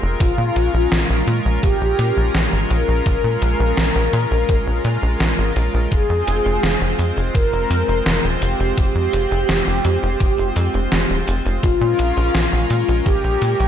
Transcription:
Already playing: G#3 C4 F4 A#4
0.02 F1
0.20 A#1 C#4 F4, kick, closed hi-hat
0.38 A#2
0.56 A#1, closed hi-hat
0.74 A#1
0.92 A#1, snare, closed hi-hat
1.10 A#1
1.27 A#2, closed hi-hat
1.45 A#1
1.63 A#1 G4, kick, closed hi-hat
1.81 A#1
1.99 A#2, closed hi-hat
2.17 A#1
2.35 A#1, snare, closed hi-hat
2.52 G#1
2.70 A#1 A#4, closed hi-hat
2.88 A#1
3.06 A#1, kick, closed hi-hat
3.24 A#2
3.42 A#1, closed hi-hat
3.60 A#1
3.77 A#1, snare, closed hi-hat
3.95 A#1
4.13 A#2, closed hi-hat
4.31 A#1
4.49 A#1, kick, closed hi-hat
4.67 A#1
4.85 A#2, closed hi-hat
5.02 A#1
5.20 A#1, snare, closed hi-hat
5.38 G#1
5.56 A#1, closed hi-hat
5.74 A#1
5.91 F1 C4 G#4 C5, kick, closed hi-hat, shaker
6.10 F2
6.27 F1, closed hi-hat, shaker
6.45 F1, shaker
6.63 F1, snare, closed hi-hat, shaker
6.81 F1
6.99 F2, closed hi-hat, shaker
7.17 F1, shaker
7.34 F1 A#4, kick, closed hi-hat, shaker
7.52 F1, shaker
7.70 F2, closed hi-hat, shaker
7.88 F1, shaker
8.06 F1, snare, closed hi-hat, shaker
8.24 D#1
8.42 F1 G4, closed hi-hat, shaker
8.60 F1, shaker
8.78 F1, kick, closed hi-hat, shaker
8.95 F2
9.13 F1, closed hi-hat, shaker
9.31 F1, shaker
9.49 F1, snare, closed hi-hat, shaker
9.67 F1
9.85 F2, closed hi-hat, shaker
10.03 F1, shaker
10.20 F1, kick, closed hi-hat, shaker
10.38 F1, shaker
10.56 F2, closed hi-hat, shaker
10.74 F1, shaker
10.92 F1, snare, closed hi-hat, shaker
11.10 D#1
11.28 F1, closed hi-hat, shaker
11.45 F1, shaker
11.63 A#1 G#3 C#4 F4 A#4, kick, closed hi-hat, shaker
11.81 A#2
11.99 A#1, closed hi-hat, shaker
12.17 A#1, shaker
12.35 A#1, snare, closed hi-hat, shaker
12.53 A#1
12.70 A#2, closed hi-hat, shaker
12.88 A#1, shaker
13.06 A#1 G4, kick, closed hi-hat, shaker
13.24 A#1, shaker
13.42 A#2, closed hi-hat, shaker
13.60 A#1, shaker

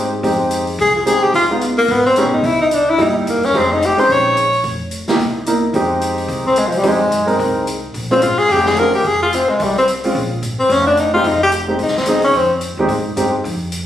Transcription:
Already playing: G#2
0.23 F2 G#3 C4 D#4 G4, kick, open hi-hat
0.51 closed hi-hat
0.67 open hi-hat
0.79 C2 G#4, kick, open hi-hat
0.95 F4
1.06 G#3 C4 D#4 G4 G#4, closed hi-hat
1.22 G4, muted upright bass stroke
1.34 C#2 F4, kick, open hi-hat
1.50 G#3 B3 D#4 F4
1.61 closed hi-hat
1.78 A#3
1.88 G#1 B3, kick, open hi-hat
2.06 C4
2.16 G#3 B3 C#4 D#4 G4, closed hi-hat
2.24 B1
2.34 C#2 D#4
2.44 C2 E4, kick, open hi-hat
2.61 D#4
2.71 D4, closed hi-hat
2.90 E4
2.98 G1 G3 A#3 D#4 E4, kick, open hi-hat
3.03 D#4
3.17 G3
3.26 E1 A#3, closed hi-hat
3.43 C#4, open hi-hat
3.54 F1 G#3 C4 D#4 G4, kick, open hi-hat
3.72 D#4
3.82 G4, closed hi-hat
3.97 G#3 C4 C#4 D#4 C5, open hi-hat
4.09 A#1 C#5, kick, open hi-hat
4.37 closed hi-hat
4.53 open hi-hat
4.63 F1, kick, open hi-hat
4.91 closed hi-hat
5.08 A#3 D#4 E4 G4, muted upright bass stroke, snare, open hi-hat
5.19 C2, kick, open hi-hat
5.46 A#3 D#4 E4 A#4, closed hi-hat
5.73 F2 G#3 C4 D#4 G4, kick, open hi-hat
6.01 closed hi-hat
6.18 open hi-hat
6.28 C2, kick, open hi-hat
6.46 C4
6.56 G#3, closed hi-hat
6.67 F3
6.71 muted upright bass stroke, open hi-hat
6.77 G3
6.83 F2 G#3 C4 D#4 G4, kick, open hi-hat
6.88 G#3
7.11 F#2, closed hi-hat
7.26 G#3 C4 D#4 A#4, open hi-hat
7.39 C2, kick, open hi-hat
7.67 closed hi-hat
7.94 A#1, kick, open hi-hat
8.11 G#3 C4 C#4 F4
8.21 G#1 F4, closed hi-hat
8.38 G#4, open hi-hat
8.49 F1 G4, kick, open hi-hat
8.66 G#4, snare
8.76 G#3 C4 C#4 F4 A#4, closed hi-hat
8.93 D#2 G4, open hi-hat
9.04 F1 G#4, kick, open hi-hat
9.23 F4
9.33 C4, closed hi-hat
9.48 G#3, muted upright bass stroke
9.59 C2 G3, kick, open hi-hat
9.78 C4
9.88 closed hi-hat
10.04 G#3 C4 C#4 F4, open hi-hat
10.15 A#1, kick, open hi-hat
10.42 G#1, closed hi-hat
10.59 C4
10.69 F1 C#4, kick, open hi-hat
10.87 D4
10.97 D#4, closed hi-hat
11.13 G#3 C4 D#4 F4 G4
11.24 F1 D#4, kick, open hi-hat
11.43 G4
11.52 closed hi-hat
11.68 G#3 C4 D#4 G4
11.79 C2 D#4, kick, open hi-hat
11.88 snare
11.97 C4, snare
12.06 G#3 C4 D#4 G#4, closed hi-hat
12.22 D#2 C#4, open hi-hat
12.33 F2 C4, kick, open hi-hat
12.61 closed hi-hat
12.77 D#2 G#3 C4 D#4 G4
12.88 G#2, kick, open hi-hat
13.16 G2 G#3 C4 D#4 G4, closed hi-hat
13.44 F2, kick, open hi-hat
13.72 closed hi-hat

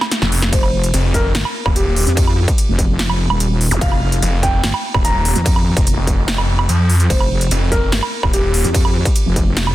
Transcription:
0.01 snare, low woodblock
0.11 snare, closed hi-hat
0.22 F1, snare
0.32 open hi-hat
0.42 snare, closed hi-hat
0.53 F1 C5, kick, closed hi-hat, ride
0.63 low woodblock
0.84 closed hi-hat
0.94 F1, closed hi-hat, ride
1.14 A#4, kick, closed hi-hat
1.35 G1, snare, closed hi-hat, ride
1.45 low woodblock
1.66 D#1, kick, low woodblock
1.76 G4, closed hi-hat, ride
1.96 open hi-hat
2.07 F2, closed hi-hat
2.17 kick, closed hi-hat, ride
2.27 low woodblock
2.48 kick, closed hi-hat
2.58 closed hi-hat, ride
2.69 F1
2.79 kick, closed hi-hat
2.99 snare, closed hi-hat, ride
3.10 low woodblock
3.30 D#1, low woodblock
3.40 closed hi-hat, ride
3.61 open hi-hat
3.71 F1, closed hi-hat, zap
3.81 F1 F5, kick, closed hi-hat, ride
3.92 low woodblock
4.12 closed hi-hat
4.22 F1, closed hi-hat, ride
4.43 G5, kick, closed hi-hat
4.64 G1, snare, closed hi-hat, ride
4.74 low woodblock
4.94 D#1, kick, low woodblock
5.05 A#5, closed hi-hat, ride
5.25 open hi-hat
5.36 F2, closed hi-hat
5.46 kick, closed hi-hat, ride
5.56 low woodblock
5.77 F1, kick, closed hi-hat
5.87 closed hi-hat, ride
5.97 F1
6.07 kick, closed hi-hat
6.28 snare, closed hi-hat, ride
6.38 F1, low woodblock
6.59 low woodblock
6.69 F2, closed hi-hat, ride
6.90 open hi-hat
7.00 closed hi-hat
7.10 F1 C5, kick, closed hi-hat, ride
7.20 low woodblock
7.41 closed hi-hat
7.51 F1, closed hi-hat, ride
7.72 A#4, kick, closed hi-hat
7.92 G1, snare, closed hi-hat, ride
8.03 low woodblock
8.23 D#1, kick, low woodblock
8.33 G4, closed hi-hat, ride
8.54 open hi-hat
8.64 F2, closed hi-hat
8.74 kick, closed hi-hat, ride
8.85 low woodblock
9.05 kick, closed hi-hat
9.16 closed hi-hat, ride
9.26 F1
9.36 kick, closed hi-hat
9.57 snare, closed hi-hat, ride
9.67 low woodblock

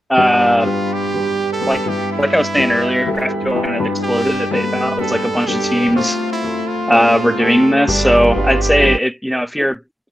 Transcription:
0.17 G2 G3 B3 D4 G4 B4 D5 B5
0.57 F4
0.65 G3 B3 D4 G4
0.93 G4
1.14 G3 B3 D4 G4
1.53 A4
1.61 G3 B3 D4 G4
1.86 G2 G3 B3 E4 G4 E5
2.12 E4
2.57 G3 B3 E4 G4
2.83 E5
3.07 G3 B3 E4 A4 G5
3.31 G5
3.55 G3 B3 E4 G4 A5
3.79 G2 G3 B3 D4 G4 D5 B5
4.03 G4
4.51 G3 A#3 D4 A4 B4
4.57 B3
4.99 G3 B3 D4 G4 A4
5.47 G3 B3 D4 G4 A4
5.95 A3 C4 F4 A4 C5 A5 C6
6.32 E4
6.43 A3 C4 F4 A4
6.67 F4
6.90 A3 C4 F4 G#4
6.98 A4
7.39 A3 C4 F4 G4 A4
7.88 G1 G2 G3 B3 D4 G4 B4 D5 B5
8.18 G4
8.24 F4
8.35 G1 G3 B3 D4 G4
8.61 G4
8.83 G3 B3 D4 G4

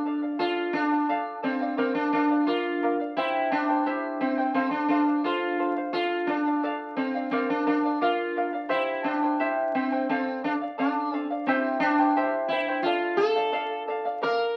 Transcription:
Already playing: D4
0.05 A4 D5 F5
0.22 D5 F5
0.39 F4 A4 D5 F5
0.73 D4 A4 D5 F5
0.91 D5 F5
1.09 A4 D5 F5
1.43 C4 A4 D5 F5
1.61 D5 F5
1.77 C4 A#4 D5 F5
1.95 D4
2.13 D4 A#4 D5 F5
2.30 D5 F5
2.47 F4 A#4 D5 F5
2.83 A#4 D5 F5
3.00 D5 F5
3.17 E4 G4 C5 E5 G5
3.52 D4 E4 C5 E5 G5
3.69 E4 C5 G5
3.86 E4 G4 C5 E5 G5
4.20 C4 E4 C5 E5 G5
4.38 E4 C5 G5
4.54 C4 A4 C5 F5
4.71 D4
4.88 D4 A4 C5 F5
5.07 C5 F5
5.24 F4 A4 C5 F5
5.59 A4 C5 F5
5.76 C5 F5
5.93 F4 A4 D5 F5
6.27 D4 A4 D5 F5
6.46 D5 F5
6.63 A4 D5 F5
6.97 C4 A4 D5 F5
7.14 D5 F5
7.31 C4 A#4 D5 F5
7.50 D4
7.66 D4 A#4 D5 F5
7.84 D5 F5
8.01 F4 A#4 D5 F5
8.36 A#4 D5 F5
8.53 D5 F5
8.69 E4 G4 C5 E5 G5
9.04 D4 E4 C5 E5 G5
9.23 E4 C5 G5
9.39 E4 G4 C5 E5 G5
9.75 C4 E4 C5 E5 G5
9.92 E4 C5 G5
10.09 C4 A4 D5 F5
10.44 D4 A4 D5 F5
10.61 D5 F5
10.78 D4 A4 D5 F5
11.13 A4 D5 F5
11.30 D5 F5
11.47 C4 E4 G4 C5 E5 G5
11.80 D4 E4 C5 E5 G5
11.99 E4 C5 G5
12.16 E4 G4 C5 E5 G5
12.48 E4 C5 E5 G5
12.68 E4 C5 G5
12.83 F4 A4 D5 F5
13.17 A4 D5 F5
13.36 D5 F5
13.52 A4 D5 F5
13.87 A4 D5 F5
14.05 D5 F5
14.22 A#4 D5 F5

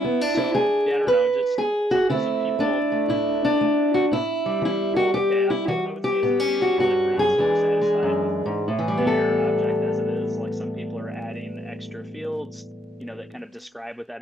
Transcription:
Already playing: E4
0.05 E2 B3
0.21 D4
0.37 E4
0.55 G#3 G#4
1.07 E2 B4
1.58 G#3 G#4
1.91 F#4
2.10 D3 A3 C4 E4
2.59 A3 D4
2.92 A3
3.08 A2 E4
3.45 D4
3.61 A3
3.94 F#4
4.11 A2 E4
4.46 G3
4.62 E3 E4
4.96 F#4
5.14 E2 G4
5.50 E4
5.68 E3 F#4
6.04 G4
6.22 A2 B3
6.40 C#4
6.62 F#4
6.78 G2 F#4
7.17 F#2 G#4
7.38 E2 E3 G#3 D4
7.81 G#3
8.03 F#2
8.46 G#2
8.68 A2
8.79 E3
8.88 G3
8.98 B3
9.07 A4

